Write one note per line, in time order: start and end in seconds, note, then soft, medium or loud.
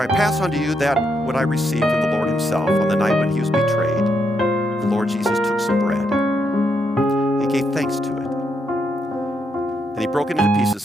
0.00 0.12 G#3 soft
0.00 0.11 C4 soft
0.00 0.11 D#4 soft
0.00 0.12 G4 soft
0.09 3.49 D#2 soft
0.09 0.92 G5 medium
0.54 1.38 D#3 soft
0.96 1.81 A#3 soft
0.96 1.84 F5 medium
1.40 2.23 D#3 soft
1.82 3.50 A#3 soft
1.82 2.63 D#5 medium
2.25 3.09 D#3 soft
2.67 3.51 G3 soft
2.67 3.11 C#5 medium
3.10 3.52 D#3 soft
3.10 3.20 D#5 medium
3.54 6.92 A#2 soft
3.54 4.42 C#5 medium
3.97 4.81 G#3 soft
4.39 5.24 F4 soft
4.39 5.27 C5 medium
4.82 5.67 G#3 soft
5.25 6.92 F4 soft
5.25 5.69 A#4 medium
5.68 6.52 G#3 soft
5.68 6.12 C5 medium
6.11 6.94 C#4 soft
6.11 6.99 C#5 medium
6.53 6.95 G#3 soft
6.97 10.35 C#3 soft
6.97 9.50 G#4 medium
7.40 8.24 C4 soft
7.83 8.67 F4 soft
8.25 9.10 C4 soft
8.68 9.53 F4 soft
9.11 9.96 C4 soft
9.54 10.37 F4 soft
9.97 10.38 C4 soft
10.39 10.73 G#2 medium
10.39 10.73 G#5 medium